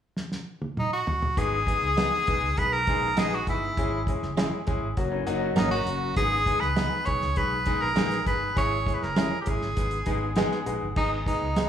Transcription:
0.17 snare
0.32 snare
0.62 high tom
0.77 D#4, mid tom
0.93 F#4
1.07 floor tom
1.22 floor tom
1.37 G#1 G#3 B3 D#4 G#4, kick, closed hi-hat
1.67 G#3 B3 D#4 G#4, kick, closed hi-hat
1.82 C#2
1.97 G#3 B3 D#4 G#4, snare, closed hi-hat
2.27 B1 G#3 B3 D#4 G#4, kick, closed hi-hat
2.42 C#2
2.57 B1 G#3 B3 D#4 G#4 B4, kick, closed hi-hat
2.73 A#4
2.87 G#3 B3 D#4 G#4, kick, closed hi-hat
3.01 A#1
3.17 A#1 G#3 B3 D#4 G#4, snare, closed hi-hat
3.32 F#4, snare
3.47 G1 G#3 B3 D#4 E4 G#4, kick, closed hi-hat
3.77 G#1 G#3 C#4 E4 G#4, kick, closed hi-hat
4.07 G#3 C#4 E4 G#4, kick, closed hi-hat
4.22 F#1, snare
4.37 G#3 C#4 E4 G#4, snare, closed hi-hat
4.67 G#1 G#3 C#4 E4 G#4, kick, closed hi-hat
4.82 G#1
4.97 F#1 F#3 A#3 C#4 F#4, kick, closed hi-hat
5.12 E3 C#4
5.27 F#1 F#3 A#3 C#4 D#4 F#4, closed hi-hat
5.41 A#3 F#4
5.56 G#1 F#3 A#3 C#4 D#4 F#4 G#4 A#4, snare, closed hi-hat
5.71 C#4 F#4 A#4, snare
5.86 F#1 F#3 A#3 C#4 F#4, closed hi-hat
6.16 G#1 G#3 B3 D#4 G#4, kick, closed hi-hat
6.46 G#3 B3 D#4 G#4, kick, closed hi-hat
6.60 C#2 B4, snare
6.76 G#3 B3 D#4 G#4, snare, closed hi-hat
7.05 B1 G#3 B3 D#4 G#4 C#5, kick, closed hi-hat
7.21 C#2, snare
7.36 B1 G#3 B3 D#4 G#4 B4, kick, closed hi-hat
7.66 G#3 B3 D#4 G#4, kick, closed hi-hat
7.82 A#1 A#4
7.96 A#1 G#3 B3 D#4 G#4, snare, closed hi-hat
8.11 snare, closed hi-hat
8.26 G1 G#3 B3 D#4 G#4 B4, kick, closed hi-hat
8.56 G#1 G#3 C#4 E4 G#4 C#5, kick, closed hi-hat
8.87 G#3 C#4 E4 G#4, kick, closed hi-hat
8.94 B4
9.02 F#1 A#4, snare
9.16 G#3 C#4 E4 G#4, snare, closed hi-hat
9.41 G4
9.46 G#1 G#3 C#4 E4 G#4, kick, closed hi-hat
9.62 G#1, snare
9.76 G#1 G#3 B3 D#4 G#4, kick, closed hi-hat
9.91 closed hi-hat
10.06 G#1 G#3 B3 D#4 G#4, kick, closed hi-hat
10.36 G#3 B3 D#4 G#4 G#5, snare, closed hi-hat
10.51 snare
10.66 A#1 G#3 B3 D#4 G#4 F#5, closed hi-hat
10.83 G1
10.96 G#1 G#3 B3 D#4 G#4, kick, crash
11.26 G#3 B3 D#4 G#4, kick, closed hi-hat
11.42 C#2
11.56 G#3 B3 D#4 G#4, snare, closed hi-hat

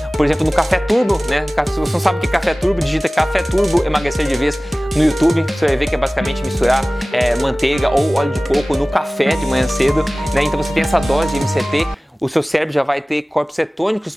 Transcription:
Already playing: A#1 D#5
0.14 G1 A4, closed hi-hat
0.33 G2, closed hi-hat
0.39 G1, closed hi-hat
0.46 closed hi-hat
0.52 C5, closed hi-hat
0.58 closed hi-hat
0.62 closed hi-hat
0.65 closed hi-hat
0.71 G1 A#4, closed hi-hat
0.90 finger snap, snare, closed hi-hat
1.00 A4
1.09 G1, closed hi-hat
1.14 closed hi-hat
1.20 A#4, closed hi-hat
1.24 closed hi-hat
1.28 A4, closed hi-hat
1.48 closed hi-hat
1.67 G1 G4, closed hi-hat
1.86 G2, open hi-hat
2.05 A#4, closed hi-hat
2.24 G1 A#4, closed hi-hat
2.34 cross-stick, closed hi-hat
2.43 C5, finger snap, snare, closed hi-hat
2.62 G1 D5, closed hi-hat
2.81 G1 D#5, closed hi-hat
3.00 closed hi-hat
3.07 closed hi-hat
3.13 closed hi-hat
3.19 G1 A#4, closed hi-hat
3.39 D2, closed hi-hat
3.45 G1, closed hi-hat
3.51 closed hi-hat
3.58 D5, closed hi-hat
3.64 closed hi-hat
3.68 closed hi-hat
3.70 closed hi-hat
3.77 G1 C5, closed hi-hat
3.95 finger snap, snare, closed hi-hat
4.06 A#4
4.15 G1, closed hi-hat
4.20 closed hi-hat
4.25 C5, closed hi-hat
4.30 closed hi-hat
4.34 A#4, closed hi-hat
4.54 closed hi-hat
4.72 G1 G4, closed hi-hat
4.91 G1, open hi-hat
5.11 A#4, closed hi-hat
5.17 closed hi-hat
5.23 closed hi-hat
5.29 G2 A#4, closed hi-hat
5.48 C5, finger snap, snare, closed hi-hat
5.68 G1 D5, closed hi-hat
5.87 F#1 D#5, closed hi-hat
6.06 A#1, closed hi-hat
6.20 G3 G4
6.25 G1 A4, closed hi-hat
6.31 D5
6.44 G2, closed hi-hat
6.51 G1, closed hi-hat
6.57 closed hi-hat
6.63 C5, closed hi-hat
6.70 closed hi-hat
6.74 closed hi-hat
6.76 closed hi-hat
6.82 G1 A#4, closed hi-hat
7.01 finger snap, snare, closed hi-hat
7.12 A4
7.21 G1, closed hi-hat
7.26 closed hi-hat
7.31 A#4, closed hi-hat
7.35 closed hi-hat
7.40 A4, closed hi-hat
7.59 closed hi-hat
7.73 G3 G4
7.78 G1 G4 C5, closed hi-hat
7.83 D#5
7.97 G2, open hi-hat
8.16 A#4, closed hi-hat
8.35 G1 A#4, closed hi-hat
8.45 cross-stick, closed hi-hat
8.54 C5, finger snap, snare, closed hi-hat
8.74 G1 D5, closed hi-hat
8.93 D#5
9.26 G3 G4
9.31 G1 D3 G3 A#4 D5 A#5, closed hi-hat, crash
9.50 D2, closed hi-hat
9.56 G1, closed hi-hat
9.63 closed hi-hat
9.69 D6, closed hi-hat
9.76 closed hi-hat
9.79 closed hi-hat
9.82 closed hi-hat
9.88 G1 D#5 C6, closed hi-hat
10.07 finger snap, snare, closed hi-hat
10.18 A#5
10.26 G1 D5, closed hi-hat
10.32 closed hi-hat
10.37 C6, closed hi-hat
10.41 closed hi-hat
10.45 A#5, closed hi-hat
10.65 closed hi-hat
10.78 G3 G4
10.84 G1 D#4 A#4 D#5 G5, closed hi-hat
10.88 D#5
11.03 G1, open hi-hat
11.22 A#5, closed hi-hat
11.28 closed hi-hat
11.35 closed hi-hat
11.41 G2 D#5 A#5, closed hi-hat
11.60 C6, finger snap, snare, closed hi-hat
11.79 G1 G5 D6, closed hi-hat

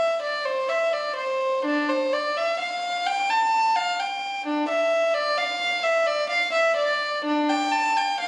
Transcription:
Already playing: E5
0.22 D5
0.45 C5
0.69 E5
0.93 D5
1.16 C5
1.65 D4
1.89 C5
2.13 D5
2.37 E5
2.60 F5
3.06 G5
3.30 A5
3.76 F5
4.00 G5
4.46 D4
4.69 E5
5.15 D5
5.38 F5
5.83 E5
6.07 D5
6.29 F5
6.53 E5
6.76 D5
7.25 D4
7.50 G5
7.72 A5
7.97 G5
8.20 F5

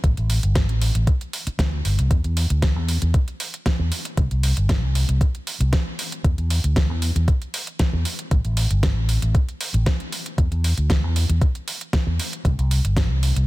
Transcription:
0.04 A1, kick, closed hi-hat
0.17 A1, closed hi-hat
0.30 open hi-hat
0.43 G1, closed hi-hat
0.55 kick, snare, closed hi-hat
0.69 A1, closed hi-hat
0.81 open hi-hat
0.95 A1, closed hi-hat
1.07 kick, closed hi-hat
1.21 closed hi-hat
1.33 open hi-hat
1.47 muted fingered electric bass stroke, closed hi-hat
1.59 D2, kick, snare, closed hi-hat
1.85 G1, open hi-hat
1.99 C2, closed hi-hat
2.11 E2, kick, closed hi-hat
2.24 E2, closed hi-hat
2.37 open hi-hat
2.50 D2, closed hi-hat
2.62 kick, snare, closed hi-hat
2.76 E2
2.88 open hi-hat
3.02 E2, closed hi-hat
3.14 kick, closed hi-hat
3.28 closed hi-hat
3.40 open hi-hat
3.54 closed hi-hat
3.66 kick, snare, closed hi-hat
3.79 E2
3.92 open hi-hat
4.05 closed hi-hat
4.17 C2, kick, closed hi-hat
4.31 C2, closed hi-hat
4.43 open hi-hat
4.57 G1, closed hi-hat
4.69 kick, snare, closed hi-hat
4.83 C2
4.95 open hi-hat
5.09 C2, closed hi-hat
5.21 kick, closed hi-hat
5.35 closed hi-hat
5.47 open hi-hat
5.60 C2, closed hi-hat
5.73 kick, snare, closed hi-hat
5.99 open hi-hat
6.12 closed hi-hat
6.24 E2, kick, closed hi-hat
6.38 E2, closed hi-hat
6.50 open hi-hat
6.64 D2, closed hi-hat
6.76 kick, snare, closed hi-hat
6.89 E2
7.02 open hi-hat
7.16 E2, closed hi-hat
7.28 kick, closed hi-hat
7.42 closed hi-hat
7.54 open hi-hat
7.67 closed hi-hat
7.79 kick, snare, closed hi-hat
7.93 E2
8.05 open hi-hat
8.19 closed hi-hat
8.31 A1, kick, closed hi-hat
8.45 A1, closed hi-hat
8.57 open hi-hat
8.71 G1, closed hi-hat
8.83 kick, snare, closed hi-hat
8.96 A1
9.09 open hi-hat
9.22 A1, closed hi-hat
9.35 kick, closed hi-hat
9.49 closed hi-hat
9.61 open hi-hat
9.74 A1, closed hi-hat
9.86 kick, snare, closed hi-hat
10.00 closed hi-hat
10.12 open hi-hat
10.26 closed hi-hat
10.38 E2, kick, closed hi-hat
10.52 E2, closed hi-hat
10.64 open hi-hat
10.77 D2, closed hi-hat
10.90 kick, snare, closed hi-hat
11.04 E2
11.16 open hi-hat
11.29 E2, closed hi-hat
11.41 kick, closed hi-hat
11.55 closed hi-hat
11.68 open hi-hat
11.81 closed hi-hat
11.93 kick, snare, closed hi-hat
12.07 E2
12.19 open hi-hat
12.33 closed hi-hat
12.45 C2, kick, closed hi-hat
12.59 C2, closed hi-hat
12.71 open hi-hat
12.84 G1, closed hi-hat
12.97 kick, snare, closed hi-hat
13.10 C2
13.23 open hi-hat
13.36 C2, closed hi-hat

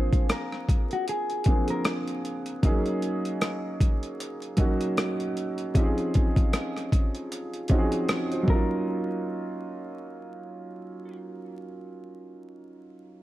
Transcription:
Already playing: F3 A#3 C4 D4 G#4 C5
0.13 kick, closed hi-hat
0.29 A#4, cross-stick, closed hi-hat
0.52 cross-stick
0.69 kick, closed hi-hat
0.91 F#4, closed hi-hat
1.08 G#4, closed hi-hat
1.30 closed hi-hat
1.44 F3 A#3 C4 D4, kick, closed hi-hat
1.49 G#4
1.68 A#4, closed hi-hat
1.85 cross-stick, closed hi-hat
2.08 closed hi-hat
2.25 closed hi-hat
2.46 closed hi-hat
2.63 F#3 A#3 C#4 D#4 G#4, kick, closed hi-hat
2.86 closed hi-hat
3.02 closed hi-hat
3.25 closed hi-hat
3.41 cross-stick, closed hi-hat
3.81 kick, closed hi-hat
4.03 closed hi-hat
4.20 closed hi-hat
4.42 closed hi-hat
4.57 F#3 A#3 C#4 D#4 F#4, kick, closed hi-hat
4.81 closed hi-hat
4.97 cross-stick, closed hi-hat
5.20 closed hi-hat
5.37 closed hi-hat
5.58 closed hi-hat
5.74 F3 C4 C#4 D#4 G4, kick, closed hi-hat
5.84 G#4
5.98 closed hi-hat
6.14 kick, closed hi-hat
6.36 kick, closed hi-hat
6.53 cross-stick, closed hi-hat
6.76 cross-stick, closed hi-hat
6.92 kick, closed hi-hat
7.15 closed hi-hat
7.32 closed hi-hat
7.54 closed hi-hat
7.68 F3 C4 C#4 D#4, kick, closed hi-hat
7.72 F#4
7.78 G#4
7.92 closed hi-hat
8.09 cross-stick, closed hi-hat
8.32 F4 C5, closed hi-hat
8.43 F#3 A#3
8.48 C#4 A#4, kick
8.52 D#4 F4

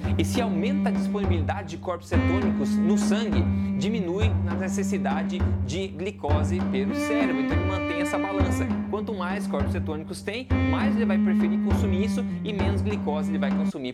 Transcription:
0.03 G3, frame drum, darbuka dum
0.35 darbuka tek, frame drum
0.64 darbuka ka
0.95 frame drum
1.23 darbuka dum, frame drum
1.54 darbuka ka
1.84 darbuka ka
2.13 C4, darbuka dum, frame drum
2.42 G#3, darbuka tek, frame drum
2.74 darbuka ka
3.01 darbuka tek, frame drum
3.32 G3, darbuka dum, frame drum
3.62 darbuka ka
3.92 F3, darbuka ka
4.21 G3, darbuka dum, frame drum
4.51 darbuka tek, frame drum
4.81 darbuka ka
5.10 darbuka tek, frame drum
5.40 frame drum, darbuka dum
5.70 darbuka ka
6.28 darbuka dum, frame drum
6.33 G3
6.59 darbuka tek, frame drum
6.89 D4, darbuka ka
7.20 C4, darbuka tek, frame drum
7.50 D4, darbuka dum, frame drum
7.80 darbuka ka
8.39 C4, frame drum, darbuka dum
8.69 G#3, darbuka tek, frame drum
8.99 G3, darbuka ka
9.30 darbuka tek, frame drum
9.60 frame drum, darbuka dum
9.91 darbuka ka
10.21 darbuka ka
10.51 C4, frame drum, darbuka dum
10.80 G#3, darbuka tek, frame drum
11.12 darbuka ka
11.40 darbuka tek, frame drum
11.63 G#3
11.69 G3, frame drum, darbuka dum
12.00 darbuka ka
12.30 F3, darbuka ka
12.59 G3, frame drum, darbuka dum
12.90 darbuka tek, frame drum
13.21 darbuka ka
13.51 darbuka tek, frame drum

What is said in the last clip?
E se aumenta a disponibilidade de corpos cetônicos no sangue, diminui a necessidade de glicose pelo cérebro. Então, ele mantém essa balança. Quanto mais corpos cetônicos tem, mais ele vai preferir consumir isso e menos glicose ele vai consumir.